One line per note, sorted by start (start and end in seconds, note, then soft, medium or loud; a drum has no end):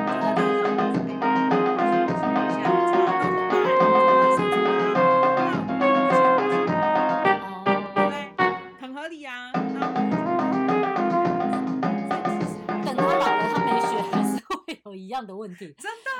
0.00 0.33 C3 medium
0.00 0.32 G#3 medium
0.00 0.32 A#3 medium
0.00 0.32 D#4 medium
0.07 0.21 G#4 medium
0.07 0.21 C5 medium
0.07 0.21 E5 medium
0.07 0.20 A#5 medium
0.07 pandeiro medium
0.07 tamborim medium
0.07 shaker medium
0.21 0.35 C5 soft
0.21 0.35 E5 soft
0.21 0.35 A#5 soft
0.21 pandeiro medium
0.21 shaker medium
0.21 surdo soft
0.35 0.90 F2 medium
0.35 0.53 D#3 medium
0.35 0.53 G#3 medium
0.35 0.53 C4 medium
0.35 0.62 F4 medium
0.35 0.62 G#4 medium
0.35 0.90 G#4 medium
0.35 0.63 C5 medium
0.35 0.64 D#5 medium
0.35 pandeiro medium
0.35 tamborim medium
0.35 shaker medium
0.35 surdo medium
0.51 pandeiro soft
0.51 shaker soft
0.64 0.74 D#3 soft
0.64 0.74 G#3 medium
0.64 0.75 C4 medium
0.64 0.77 F4 soft
0.64 0.77 G#4 medium
0.64 0.77 C5 soft
0.64 0.78 D#5 medium
0.64 pandeiro medium
0.64 tamborim medium
0.64 shaker medium
0.78 1.17 D#3 medium
0.78 1.17 G#3 medium
0.78 1.17 C4 medium
0.78 0.88 F4 medium
0.78 0.87 G#4 medium
0.78 0.88 C5 medium
0.78 0.88 D#5 medium
0.78 pandeiro medium
0.78 tamborim medium
0.78 shaker medium
0.78 surdo soft
0.93 1.48 C3 medium
0.93 pandeiro medium
0.93 shaker medium
0.93 surdo loud
1.08 1.21 G#4 soft
1.08 1.22 C5 soft
1.08 1.21 D#5 soft
1.08 pandeiro soft
1.08 shaker soft
1.21 1.75 D#3 medium
1.21 1.75 G#3 medium
1.21 1.75 C4 medium
1.21 1.35 F4 medium
1.21 1.35 G#4 medium
1.21 1.49 A#4 medium
1.21 1.35 C5 medium
1.21 1.34 D#5 medium
1.21 pandeiro medium
1.21 tamborim medium
1.35 1.50 G#4 soft
1.35 1.49 C5 soft
1.35 1.49 D#5 medium
1.35 pandeiro medium
1.35 shaker medium
1.35 surdo soft
1.50 2.05 F2 medium
1.50 1.77 F4 medium
1.50 1.79 G#4 medium
1.50 1.78 G#4 medium
1.50 1.79 C5 medium
1.50 1.79 D#5 medium
1.50 pandeiro medium
1.50 tamborim medium
1.50 shaker medium
1.50 surdo medium
1.66 pandeiro soft
1.66 tamborim medium
1.66 shaker soft
1.77 2.06 D#3 medium
1.77 2.06 G#3 medium
1.77 2.06 C4 medium
1.77 2.06 F4 medium
1.77 1.91 F4 soft
1.77 1.91 G#4 medium
1.77 1.91 C5 medium
1.77 1.92 D#5 medium
1.77 pandeiro medium
1.77 tamborim medium
1.77 shaker medium
1.92 2.02 F4 medium
1.92 2.02 G#4 medium
1.92 2.02 C5 medium
1.92 2.02 D#5 medium
1.92 pandeiro medium
1.92 shaker medium
1.92 surdo soft
2.07 2.63 C3 medium
2.07 2.67 D#4 medium
2.07 pandeiro medium
2.07 shaker medium
2.07 surdo loud
2.23 2.61 D#3 medium
2.23 2.62 G#3 medium
2.23 2.62 C4 medium
2.23 pandeiro soft
2.23 tamborim medium
2.23 shaker soft
2.35 2.49 F4 medium
2.35 2.50 G#4 medium
2.35 2.49 C5 medium
2.35 2.48 D#5 medium
2.35 pandeiro medium
2.35 tamborim medium
2.49 2.64 G#4 soft
2.49 2.64 C5 soft
2.49 2.64 D#5 soft
2.49 pandeiro medium
2.49 shaker medium
2.49 surdo soft
2.65 3.20 D#3 medium
2.65 2.82 A#3 medium
2.65 2.83 C#4 medium
2.65 3.09 F4 medium
2.65 2.92 F#4 medium
2.65 2.83 F#4 medium
2.65 2.93 A#4 medium
2.65 2.93 C#5 medium
2.65 2.94 D#5 medium
2.65 pandeiro medium
2.65 tamborim medium
2.65 shaker medium
2.65 surdo medium
2.80 pandeiro soft
2.80 shaker soft
2.93 3.03 A#3 medium
2.93 3.03 C#4 medium
2.93 3.06 F#4 soft
2.93 3.03 F#4 medium
2.93 3.06 A#4 medium
2.93 3.06 C#5 soft
2.93 3.07 D#5 medium
2.93 pandeiro medium
2.93 tamborim medium
2.93 shaker medium
3.07 3.46 A#3 medium
3.07 3.46 C#4 medium
3.07 3.17 F#4 medium
3.07 3.51 F#4 medium
3.07 3.47 F#4 medium
3.07 3.17 A#4 medium
3.07 3.17 C#5 medium
3.07 3.17 D#5 medium
3.07 pandeiro medium
3.07 tamborim medium
3.07 shaker medium
3.07 surdo soft
3.22 3.77 A#2 medium
3.22 pandeiro medium
3.22 shaker medium
3.22 surdo loud
3.37 3.50 A#4 soft
3.37 3.51 C#5 soft
3.37 3.51 D#5 soft
3.37 pandeiro soft
3.37 shaker soft
3.50 3.78 A#3 medium
3.50 3.78 C#4 medium
3.50 3.65 F#4 medium
3.50 3.78 F#4 medium
3.50 3.67 G#4 medium
3.50 3.65 A#4 medium
3.50 3.65 C#5 medium
3.50 3.64 D#5 medium
3.50 pandeiro medium
3.50 tamborim medium
3.50 surdo soft
3.64 3.80 A#4 soft
3.64 4.37 C5 loud
3.64 3.79 C#5 soft
3.64 3.79 D#5 soft
3.64 pandeiro medium
3.64 shaker medium
3.64 surdo soft
3.80 4.35 G#2 medium
3.80 4.04 F#3 medium
3.80 4.05 A3 medium
3.80 4.05 C4 medium
3.80 4.08 D#4 medium
3.80 4.09 G#4 medium
3.80 4.09 C5 medium
3.80 4.09 F#5 medium
3.80 pandeiro medium
3.80 tamborim medium
3.80 shaker medium
3.80 surdo medium
3.95 pandeiro soft
3.95 tamborim medium
3.95 shaker soft
4.08 4.47 F#3 medium
4.08 4.48 A3 medium
4.08 4.48 C4 medium
4.08 4.21 D#4 soft
4.08 4.22 G#4 medium
4.08 4.22 C5 medium
4.08 4.23 F#5 medium
4.08 pandeiro medium
4.08 tamborim medium
4.08 shaker medium
4.22 4.32 D#4 medium
4.22 4.32 G#4 medium
4.22 4.33 C5 medium
4.22 4.33 F#5 medium
4.22 pandeiro medium
4.22 shaker medium
4.22 surdo soft
4.37 4.92 D#3 medium
4.37 4.91 G#4 medium
4.37 pandeiro medium
4.37 shaker medium
4.37 surdo loud
4.52 4.91 F#3 medium
4.52 4.91 A3 medium
4.52 4.91 C4 medium
4.52 pandeiro soft
4.52 tamborim medium
4.52 shaker soft
4.65 4.80 D#4 medium
4.65 4.80 G#4 medium
4.65 4.80 C5 medium
4.65 4.79 F#5 medium
4.65 pandeiro medium
4.65 tamborim medium
4.79 4.95 G#4 soft
4.79 4.94 C5 soft
4.79 4.94 F#5 medium
4.79 pandeiro medium
4.79 shaker medium
4.79 surdo soft
4.95 5.50 C#3 medium
4.95 5.33 F3 medium
4.95 5.34 C4 medium
4.95 5.34 D#4 medium
4.95 5.22 F4 medium
4.95 5.49 C5 medium
4.95 5.23 C5 medium
4.95 5.24 C#5 medium
4.95 5.24 F5 medium
4.95 pandeiro medium
4.95 tamborim medium
4.95 shaker medium
4.95 surdo medium
5.10 pandeiro soft
5.10 shaker soft
5.23 5.37 F4 medium
5.23 5.37 C5 soft
5.23 5.37 C#5 medium
5.23 5.38 F5 medium
5.23 pandeiro medium
5.23 tamborim medium
5.37 5.62 F3 medium
5.37 5.62 C4 medium
5.37 5.62 D#4 medium
5.37 5.47 F4 medium
5.37 5.47 C5 medium
5.37 5.47 C#5 medium
5.37 5.48 F5 medium
5.37 pandeiro medium
5.37 tamborim medium
5.37 shaker medium
5.37 surdo soft
5.52 6.07 G#2 medium
5.52 pandeiro medium
5.52 shaker medium
5.52 surdo loud
5.68 5.92 F3 medium
5.68 5.92 C4 medium
5.68 5.92 D#4 medium
5.68 5.81 C5 soft
5.68 5.81 C#5 soft
5.68 5.81 F5 soft
5.68 pandeiro soft
5.68 shaker soft
5.81 5.95 F4 medium
5.81 5.95 C5 medium
5.81 6.08 C#5 loud
5.81 5.95 C#5 medium
5.81 5.94 F5 medium
5.81 pandeiro medium
5.81 tamborim medium
5.81 shaker medium
5.94 6.05 F3 medium
5.94 6.05 C4 medium
5.94 6.05 D#4 medium
5.94 6.09 C5 soft
5.94 6.09 C#5 soft
5.94 6.09 F5 medium
5.94 pandeiro medium
5.94 shaker medium
5.94 surdo soft
6.09 6.64 C#3 medium
6.09 6.48 F3 medium
6.09 6.49 C4 medium
6.09 6.49 D#4 medium
6.09 6.37 F4 medium
6.09 6.37 C5 medium
6.09 6.40 C5 loud
6.09 6.38 C#5 medium
6.09 6.38 F5 medium
6.09 pandeiro medium
6.09 tamborim medium
6.09 shaker medium
6.09 surdo medium
6.25 pandeiro soft
6.25 tamborim medium
6.25 shaker soft
6.38 6.50 F4 medium
6.38 6.67 G#4 medium
6.38 6.51 C5 soft
6.38 6.51 C#5 medium
6.38 6.51 F5 medium
6.38 pandeiro medium
6.38 tamborim medium
6.51 6.91 F3 medium
6.51 6.91 C4 medium
6.51 6.91 D#4 medium
6.51 6.61 F4 medium
6.51 6.61 C5 medium
6.51 6.62 C#5 medium
6.51 6.62 F5 medium
6.51 pandeiro medium
6.51 shaker medium
6.51 surdo soft
6.67 7.22 G#2 medium
6.67 7.21 D#4 medium
6.67 pandeiro medium
6.67 shaker medium
6.67 surdo loud
6.83 pandeiro soft
6.83 tamborim medium
6.83 shaker soft
6.95 7.13 F3 medium
6.95 7.13 C4 medium
6.95 7.13 D#4 medium
6.95 7.09 F4 medium
6.95 7.09 C5 medium
6.95 7.09 C#5 medium
6.95 7.08 F5 medium
6.95 pandeiro medium
6.95 tamborim medium
7.09 7.24 C5 soft
7.09 7.24 C#5 soft
7.09 7.23 F5 soft
7.09 pandeiro medium
7.09 shaker medium
7.09 surdo soft
7.24 7.34 G3 medium
7.24 7.34 A#3 medium
7.24 7.34 D4 medium
7.24 7.32 G4 medium
7.24 7.34 G4 medium
7.24 7.34 A#4 medium
7.24 7.34 D5 medium
7.24 surdo loud
7.66 7.76 G3 medium
7.66 7.76 A#3 medium
7.66 7.76 D4 medium
7.66 7.74 G4 medium
7.66 7.76 G4 medium
7.66 7.76 A#4 medium
7.66 7.76 D5 medium
7.66 surdo medium
7.96 8.06 G3 loud
7.96 8.06 A#3 loud
7.96 8.06 D4 loud
7.96 8.03 G4 medium
7.96 8.06 G4 medium
7.96 8.06 A#4 medium
7.96 8.06 D5 medium
7.96 surdo medium
8.38 8.49 F#3 medium
8.38 8.49 A#3 medium
8.38 8.49 C#4 medium
8.38 8.46 F#4 medium
8.38 8.49 F#4 loud
8.38 8.49 A#4 medium
8.38 8.49 C#5 medium
8.38 surdo loud
9.54 10.08 F2 medium
9.54 9.92 D#3 soft
9.54 9.92 G#3 soft
9.54 9.93 C4 medium
9.54 pandeiro medium
9.54 tamborim medium
9.54 shaker medium
9.54 surdo medium
9.69 pandeiro soft
9.69 shaker soft
9.82 pandeiro medium
9.82 tamborim medium
9.82 shaker medium
9.95 10.34 D#3 medium
9.95 10.35 G#3 medium
9.95 10.35 C4 medium
9.95 pandeiro medium
9.95 tamborim medium
9.95 shaker medium
9.95 surdo soft
10.11 10.66 C3 medium
10.11 10.27 D#4 medium
10.11 pandeiro medium
10.11 shaker medium
10.11 surdo loud
10.26 10.41 F4 medium
10.26 pandeiro soft
10.26 shaker soft
10.39 10.76 D#3 medium
10.39 10.77 G#3 medium
10.39 10.77 C4 medium
10.39 10.54 D#4 medium
10.39 pandeiro medium
10.39 tamborim medium
10.39 shaker medium
10.39 surdo soft
10.52 10.69 G4 medium
10.52 pandeiro medium
10.52 shaker medium
10.52 surdo soft
10.68 11.23 F2 medium
10.68 10.85 G#4 medium
10.68 pandeiro medium
10.68 tamborim medium
10.68 shaker medium
10.68 surdo medium
10.83 10.98 G4 medium
10.83 pandeiro soft
10.83 tamborim medium
10.83 shaker soft
10.96 11.14 D#3 medium
10.96 11.14 G#3 medium
10.96 11.14 C4 medium
10.96 11.11 F4 medium
10.96 pandeiro medium
10.96 tamborim medium
10.96 shaker medium
11.10 11.65 F4 medium
11.10 pandeiro medium
11.10 shaker medium
11.10 surdo soft
11.25 11.80 C3 medium
11.25 11.35 D#3 medium
11.25 11.35 G#3 medium
11.25 11.35 C4 medium
11.25 pandeiro medium
11.25 shaker medium
11.25 surdo loud
11.40 11.79 D#3 medium
11.40 11.79 G#3 medium
11.40 11.79 C4 medium
11.40 pandeiro soft
11.40 tamborim medium
11.40 shaker soft
11.53 pandeiro medium
11.53 tamborim medium
11.67 pandeiro medium
11.67 shaker medium
11.67 surdo soft
11.83 12.38 A#2 medium
11.83 12.22 G#3 medium
11.83 12.22 C#4 medium
11.83 12.22 F4 medium
11.83 pandeiro medium
11.83 tamborim medium
11.83 shaker medium
11.83 surdo medium
11.98 pandeiro soft
11.98 shaker soft
12.11 pandeiro medium
12.11 tamborim medium
12.11 shaker medium
12.25 12.64 G#3 medium
12.25 12.64 C#4 medium
12.25 12.65 F4 medium
12.25 pandeiro medium
12.25 tamborim medium
12.25 shaker medium
12.25 surdo soft
12.40 12.95 F2 medium
12.40 pandeiro medium
12.40 shaker medium
12.40 surdo loud
12.55 pandeiro soft
12.55 shaker soft
12.68 12.87 G#3 medium
12.68 12.87 C#4 medium
12.68 12.87 F4 medium
12.68 pandeiro medium
12.68 tamborim medium
12.83 pandeiro medium
12.83 shaker medium
12.83 surdo soft
12.97 13.52 D#3 medium
12.97 13.15 A#3 medium
12.97 13.15 C#4 medium
12.97 13.15 G4 medium
12.97 13.24 C#5 medium
12.97 pandeiro medium
12.97 tamborim medium
12.97 shaker medium
12.97 surdo medium
13.13 pandeiro soft
13.13 tamborim medium
13.13 shaker soft
13.25 13.43 A#3 medium
13.25 13.43 C#4 medium
13.25 13.43 G4 medium
13.25 13.53 A#4 medium
13.25 pandeiro medium
13.25 tamborim medium
13.25 shaker medium
13.40 pandeiro medium
13.40 shaker medium
13.40 surdo soft
13.55 14.10 A#2 medium
13.55 13.64 A#3 medium
13.55 13.64 C#4 medium
13.55 13.64 G4 medium
13.55 14.09 A#4 medium
13.55 pandeiro medium
13.55 shaker medium
13.55 surdo loud
13.70 14.08 A#3 medium
13.70 14.09 C#4 medium
13.70 14.09 G4 medium
13.70 pandeiro soft
13.70 tamborim medium
13.70 shaker soft
13.84 pandeiro medium
13.84 tamborim medium
13.84 shaker medium
13.98 pandeiro medium
13.98 shaker medium
13.98 surdo soft
14.12 14.38 G#3 medium
14.12 14.37 C4 medium
14.12 14.37 D#4 soft
14.12 14.37 G4 medium
14.12 pandeiro medium
14.12 tamborim medium
14.12 shaker medium
14.12 surdo medium
14.28 pandeiro soft
14.28 shaker soft